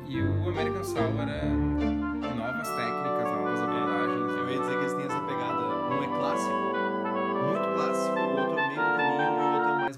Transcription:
0.13 double bass section G1, cello section G2, clarinet E4
0.46 clarinet F4
0.55 viola section A#3, clarinet G4, violin section A#4 G5
0.87 clarinet F4
0.96 double bass section A1, cello section A2, viola section A3, clarinet E4, violin section A#4 G5
1.18 clarinet C#4
1.37 double bass section D2, cello section D3, clarinet D4
1.80 viola section A3, cello section A3, violin section D5 F5
2.01 cor anglais F4
2.13 cello section A#3
2.22 viola section A3, cello section C4, cor anglais A4, violin section D5 F5
2.43 cor anglais F5
2.54 cello section A#3
2.63 bassoon D3, french horn section F#3 D4, clarinet F#4, cor anglais E5, flute D6, triangle
3.04 cor anglais D5
3.25 cor anglais C#5
3.46 cor anglais B4
3.67 cor anglais A4
3.86 bassoon B2, cor anglais B4
4.07 cor anglais C#5
4.28 cor anglais B4
4.58 cor anglais A4
4.68 cor anglais B4
5.09 bassoon G2, french horn section E3 B3, clarinet E4, cor anglais A4, flute B5
5.30 cor anglais G4
5.49 cor anglais E5
5.70 cor anglais D5
5.91 cor anglais C#5
6.11 cor anglais D5
6.31 bassoon A2, french horn section G3, clarinet G4, cor anglais C#5
6.74 cor anglais B4
7.05 cor anglais A4
7.14 cor anglais C#5
7.35 cor anglais D5
7.55 bassoon E3, french horn section C4, cor anglais E5, flute C6
8.16 cor anglais A5
8.37 cor anglais G5
8.57 cor anglais A5
8.76 bassoon D3, french horn section A#3 F4, clarinet F4, cor anglais A#4, flute A#5
8.99 cor anglais A5
9.19 cor anglais G5
9.39 cor anglais A4
9.59 cor anglais A#4
9.79 cor anglais G5

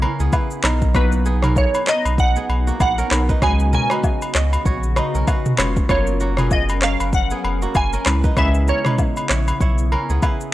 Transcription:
Already playing: ambient pad C#3 B3 E4, kora E4 C#5, synth pluck C#5
0.02 kora C#4 A#4, high agogo
0.20 sub bass C#2, kora B3 G#4, shaker
0.33 kora E4 B4, kick, high agogo, low woodblock, shaker
0.51 shaker
0.63 sub bass B1, synth keys F#3 B3 D#4 A#4, ambient pad F#3 D#4, kora D#4 A#4, cross-stick, clap, high agogo
0.82 kick, shaker
0.95 synth keys F#3 B3 D#4 B4, kora A#3 F#4, synth pluck B4, kick, cross-stick, high agogo, shaker
1.12 shaker
1.25 kora B3 G#4, shaker
1.42 synth keys F#3 B3 D#4 A#4, kora C#4 A#4, cross-stick, mid tom, high agogo, shaker
1.56 synth pluck C#5, kick, low woodblock, shaker
1.74 high agogo, shaker
1.87 kora D#4 B4, synth pluck D#5, cross-stick, clap
2.05 sub bass B1, high agogo, shaker
2.18 synth pluck F#5, kick, shaker
2.36 kora B3 G#4, shaker
2.49 sub bass B1, high agogo
2.67 kora A#3 F#4, shaker
2.80 sub bass A#1, synth pluck F#5, kick, high agogo, low woodblock, shaker
2.98 kora C#4 A#4, shaker
3.11 sub bass B1, synth keys F#3 B3 D#4 A#4, cross-stick, clap, high agogo
3.29 kora D#4 B4, kick, shaker
3.42 sub bass C#2, ambient pad C#3 F#4, synth keys G#3 C#4 F#4 B4, kora B3 G#4, synth pluck G#5, kick, cross-stick, high agogo, shaker
3.59 shaker
3.73 kora C#4 A#4, synth pluck G#5, mid tom, shaker
3.90 synth keys G#3 C#4 F#4 B4, kora D#4 B4, cross-stick, high agogo, shaker
4.04 kick, low woodblock, shaker
4.22 high agogo, shaker
4.35 sub bass C#2, kora F#4 D#5, cross-stick, clap, shaker
4.53 high agogo, shaker
4.65 sub bass A#1, kora F#4 C#5, kick, shaker
4.83 shaker
4.96 kora D#4 B4, cross-stick, high agogo, shaker
5.15 sub bass B1, kora C#4 A#4, shaker
5.28 kora F#4 B4, kick, high agogo, low woodblock, shaker
5.46 mid tom, shaker
5.58 sub bass F1, synth keys G#3 C#4 F#4 B4, kora F4 C#5, cross-stick, clap, high agogo, shaker
5.76 kick, shaker
5.89 sub bass F#1, synth keys F#3 C#4 F4 A#4, ambient pad F#3 C#4 A#4, kora A#3 F4, synth pluck C#5, kick, cross-stick, high agogo, shaker
6.07 shaker
6.20 kora A#3 F#4, shaker
6.37 synth keys F#3 C#4 F4 A#4, kora B3 G#4, cross-stick, mid tom, high agogo, shaker
6.51 synth pluck D#5, kick, low woodblock, shaker
6.69 high agogo, shaker
6.82 kora C#4 A#4, synth pluck F5, cross-stick, clap
7.00 sub bass F#1, high agogo, shaker
7.13 synth pluck F#5, kick, shaker
7.30 kora B3 G#4, shaker
7.44 sub bass F1, high agogo
7.62 kora A#3 F#4, shaker
7.75 sub bass F#1, synth pluck G#5, kick, high agogo, low woodblock, shaker
7.93 kora C#4 A#4, shaker
8.06 sub bass C#2, ambient pad C#3 B3 E4, synth keys G#3 C#4 E4 B4, cross-stick, clap, high agogo
8.24 kora D#4 B4, kick, shaker
8.36 sub bass C#2, synth keys G#3 C#4 E4 B4, kora B3 G#4, synth pluck E5, kick, cross-stick, high agogo, shaker
8.54 shaker
8.68 kora C#4 A#4, synth pluck C#5, shaker
8.85 synth keys G#3 C#4 E4 B4, kora D#4 B4, cross-stick, mid tom, high agogo, shaker
8.98 kick, low woodblock, shaker
9.17 high agogo, shaker
9.29 sub bass A#1, kora E4 C#5, cross-stick, clap
9.48 high agogo, shaker
9.61 sub bass B1, kora E4 C#5, kick, shaker
9.78 shaker
9.92 kora C#4 A#4, high agogo
10.10 sub bass C#2, kora B3 G#4, shaker
10.22 kora E4 B4, kick, high agogo, low woodblock, shaker
10.41 shaker

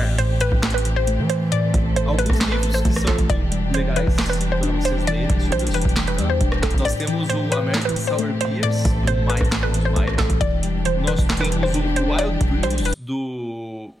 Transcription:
Already playing: 808-style bass A1, synth keys A2 E3, string section E3 A3 C4 G4, synth pluck D5
0.18 synth keys A2, synth pluck C5, closed hi-hat
0.41 synth keys A2, synth pluck B4, closed hi-hat
0.52 808-style bass A1, kick
0.63 snare, clap, closed hi-hat
0.70 synth pluck B4, closed hi-hat
0.78 closed hi-hat
0.85 synth keys E3, closed hi-hat
0.96 synth pluck C5
1.07 synth keys A3, closed hi-hat
1.19 808-style bass E3
1.30 synth pluck C5, closed hi-hat
1.52 synth keys A2, string section A4, synth pluck D5, closed hi-hat
1.74 808-style bass A1, synth keys E3, kick, closed hi-hat
1.96 synth keys A2, synth pluck C5, closed hi-hat
2.18 synth keys A2, synth pluck B4, closed hi-hat
2.26 808-style bass A1, kick, cross-stick, closed hi-hat
2.33 closed hi-hat
2.41 snare, clap, closed hi-hat
2.52 synth pluck B4
2.63 synth keys E3, closed hi-hat
2.74 synth pluck C5
2.85 808-style bass A1, synth keys A3, kick, closed hi-hat
2.96 cross-stick
3.07 808-style bass A1, synth pluck A4, kick, snare, clap, closed hi-hat, open hi-hat
3.18 808-style bass A1, kick, closed hi-hat
3.30 808-style bass E1, string section B2 D4 G4, synth keys E3, synth pluck D5, kick, closed hi-hat
3.52 synth keys G3, closed hi-hat
3.74 synth keys E3, synth pluck C5, closed hi-hat
3.96 synth keys E3, synth pluck B4, closed hi-hat
4.07 808-style bass E1, kick
4.18 snare, clap, closed hi-hat
4.26 synth pluck B4, closed hi-hat
4.33 closed hi-hat
4.41 synth keys G3, closed hi-hat
4.52 synth pluck C5
4.63 synth keys D4, closed hi-hat
4.85 synth pluck C5, closed hi-hat
5.07 synth keys E3, synth pluck D5, closed hi-hat
5.30 808-style bass E1, synth keys G3, kick, closed hi-hat
5.52 808-style bass B1, synth keys E3, synth pluck C5, closed hi-hat
5.59 closed hi-hat
5.67 808-style bass E1, closed hi-hat
5.74 synth keys E3, synth pluck B4, closed hi-hat
5.82 808-style bass E1, kick, closed hi-hat
5.89 closed hi-hat
5.96 snare, clap, closed hi-hat
6.07 synth pluck B4, closed hi-hat
6.18 808-style bass E2, synth keys G3, closed hi-hat
6.30 synth pluck C5
6.41 808-style bass E1, synth keys D4, kick, closed hi-hat
6.52 cross-stick
6.63 808-style bass E1, synth pluck A4, kick, snare, clap, closed hi-hat, open hi-hat
6.70 808-style bass A1, kick, closed hi-hat
6.78 closed hi-hat
6.85 synth keys A2, string section A3 C4, synth pluck D5, closed hi-hat
6.93 closed hi-hat
7.00 closed hi-hat
7.07 synth keys E3, closed hi-hat
7.29 synth keys A2, synth pluck C5, closed hi-hat
7.52 synth keys A2, synth pluck B4, closed hi-hat
7.74 snare, clap, closed hi-hat
7.82 synth pluck B4, closed hi-hat
7.89 closed hi-hat
7.96 synth keys E3, closed hi-hat
8.07 synth pluck C5
8.19 synth keys A3, closed hi-hat
8.41 synth pluck C5, closed hi-hat
8.63 synth keys A2, string section A4, synth pluck D5, closed hi-hat
8.85 808-style bass A1, synth keys E3, kick, closed hi-hat
9.07 synth keys A2, synth pluck C5, closed hi-hat
9.29 synth keys A2, synth pluck B4, closed hi-hat
9.37 808-style bass A1, kick, cross-stick, closed hi-hat
9.45 closed hi-hat
9.52 snare, clap, closed hi-hat
9.63 synth pluck B4
9.74 synth keys E3, closed hi-hat
9.85 synth pluck C5
9.96 808-style bass A1, synth keys A3, kick, closed hi-hat
10.07 cross-stick
10.18 808-style bass A1, synth pluck A4, kick, snare, clap, closed hi-hat, open hi-hat
10.30 808-style bass A1, kick, closed hi-hat
10.41 808-style bass E1, string section B2 E3 D4 G4, synth keys E3, synth pluck D5, kick, closed hi-hat
10.63 synth keys G3, closed hi-hat
10.85 synth keys E3, synth pluck C5, closed hi-hat
11.07 synth keys E3, synth pluck B4, closed hi-hat
11.19 808-style bass E1, kick
11.30 snare, clap, closed hi-hat
11.37 synth pluck B4, closed hi-hat
11.45 closed hi-hat
11.52 synth keys G3, closed hi-hat
11.63 synth pluck C5
11.74 synth keys D4, closed hi-hat
11.96 synth pluck C5, closed hi-hat
12.19 synth keys E3, synth pluck D5, closed hi-hat
12.41 808-style bass E1, synth keys G3, kick, closed hi-hat
12.63 808-style bass B1, synth keys E3, synth pluck C5, closed hi-hat
12.70 closed hi-hat
12.78 808-style bass E1, closed hi-hat
12.85 synth keys E3, synth pluck B4, closed hi-hat

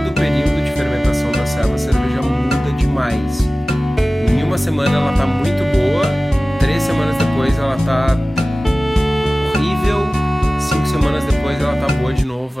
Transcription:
Already playing: picked electric bass D2, steel-string acoustic guitar A3 D4 F#4, tenor saxophone E4
0.16 picked electric bass D2, steel-string acoustic guitar D3 A3 D4 F#4, tenor saxophone D4, cross-stick, closed hi-hat
0.46 picked electric bass D2, steel-string acoustic guitar A3 D4 F#4, kick, closed hi-hat
0.75 picked electric bass D2, steel-string acoustic guitar D3 A3 D4 F#4, tenor saxophone D4, closed hi-hat
1.04 picked electric bass D2, steel-string acoustic guitar A3 D4 F#4, kick, closed hi-hat
1.33 picked electric bass D2, steel-string acoustic guitar D3 A3 D4 F#4, cross-stick, closed hi-hat
1.63 picked electric bass D2, tenor saxophone A3, steel-string acoustic guitar B3 D4 F#4, kick, closed hi-hat
1.92 picked electric bass D2, steel-string acoustic guitar D3 B3 D4 F#4, tenor saxophone B3, kick, closed hi-hat
2.22 picked electric bass D2, tenor saxophone B3, steel-string acoustic guitar B3 D4 F#4, closed hi-hat
2.50 picked electric bass D2, steel-string acoustic guitar D3 B3 D4 F#4, cross-stick, closed hi-hat
2.80 picked electric bass D2, steel-string acoustic guitar B3 D4 F#4, kick, closed hi-hat
3.10 picked electric bass D2, steel-string acoustic guitar D3 B3 D4 F#4, closed hi-hat
3.38 picked electric bass D2, steel-string acoustic guitar B3 D4 F#4, kick, closed hi-hat
3.68 picked electric bass D2, steel-string acoustic guitar D3 B3 D4 F#4, cross-stick, closed hi-hat
3.97 picked electric bass F#1, tenor saxophone A3, steel-string acoustic guitar D4 F#4, kick, closed hi-hat
4.26 picked electric bass G1, steel-string acoustic guitar G2 D3 G3 B3 D4 G4, kick, closed hi-hat
4.56 picked electric bass G1, steel-string acoustic guitar G3 B3 D4 G4, closed hi-hat
4.85 picked electric bass G1, steel-string acoustic guitar G2 D3 G3 B3 D4 G4, tenor saxophone B3, cross-stick, closed hi-hat
5.15 picked electric bass G1, steel-string acoustic guitar G3 B3 D4 G4, kick, closed hi-hat
5.43 picked electric bass G1, steel-string acoustic guitar G3 B3 D4 G4, tenor saxophone D4, closed hi-hat
5.73 picked electric bass G1, steel-string acoustic guitar G3 B3 D4 G4, kick, closed hi-hat
6.02 picked electric bass G1, steel-string acoustic guitar G2 D3 G3 B3 D4 G4, cross-stick, closed hi-hat
6.31 picked electric bass G1, steel-string acoustic guitar G3 B3 D4 G4, tenor saxophone C#4, kick, closed hi-hat
6.60 picked electric bass A1, steel-string acoustic guitar A2 E3 B3 C#4 E4, kick, closed hi-hat
6.90 picked electric bass A1, steel-string acoustic guitar B3 C#4 E4, closed hi-hat
7.18 picked electric bass A1, steel-string acoustic guitar A2 E3 B3 C#4 E4, cross-stick, closed hi-hat
7.48 picked electric bass A1, steel-string acoustic guitar B3 C#4 E4, kick, closed hi-hat
7.76 picked electric bass A1, steel-string acoustic guitar E3 B3 C#4 E4, closed hi-hat
8.07 picked electric bass A1, steel-string acoustic guitar B3 C#4 E4, kick, closed hi-hat
8.36 picked electric bass A1, steel-string acoustic guitar A2 E3 B3 C#4 E4, cross-stick, closed hi-hat
8.64 picked electric bass C#2, steel-string acoustic guitar C#4 E4, tenor saxophone A4, kick, closed hi-hat
8.95 picked electric bass D2, steel-string acoustic guitar D3 A3 D4 F#4, kick, closed hi-hat
9.23 picked electric bass D2, steel-string acoustic guitar A3 D4 F#4, closed hi-hat
9.54 picked electric bass D2, steel-string acoustic guitar D3 A3 D4 F#4, tenor saxophone F#4, cross-stick, closed hi-hat
9.83 picked electric bass D2, steel-string acoustic guitar A3 D4 F#4, kick, closed hi-hat
10.12 picked electric bass D2, steel-string acoustic guitar D3 A3 D4 F#4, tenor saxophone F#4, closed hi-hat
10.42 picked electric bass D2, steel-string acoustic guitar A3 D4 F#4, kick, closed hi-hat
10.71 picked electric bass D2, steel-string acoustic guitar D3 A3 D4 F#4, cross-stick, closed hi-hat
11.00 picked electric bass D2, steel-string acoustic guitar B3 D4 F#4, tenor saxophone C#4, kick, closed hi-hat
11.29 picked electric bass D2, steel-string acoustic guitar D3 B3 D4 F#4, tenor saxophone D4, kick, closed hi-hat
11.59 picked electric bass D2, steel-string acoustic guitar B3 D4 F#4, tenor saxophone D4, closed hi-hat
11.87 picked electric bass D2, steel-string acoustic guitar D3 B3 D4 F#4, cross-stick, closed hi-hat
12.16 picked electric bass D2, steel-string acoustic guitar B3 D4 F#4, kick, closed hi-hat

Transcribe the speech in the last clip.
do período de fermentação da serva, a cerveja muda demais. Em uma semana ela tá muito boa, três semanas depois ela tá horrível, cinco semanas depois ela tá boa de novo.